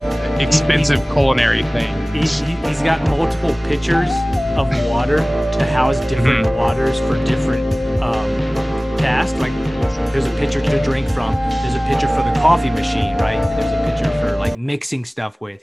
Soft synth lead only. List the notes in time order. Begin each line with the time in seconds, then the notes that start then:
Already playing: D5
3.93 G5
4.00 F5
4.10 G5
4.36 E5
4.78 D5
6.04 C5
10.68 D5
11.09 G5
12.37 F5
13.21 E5
14.07 D5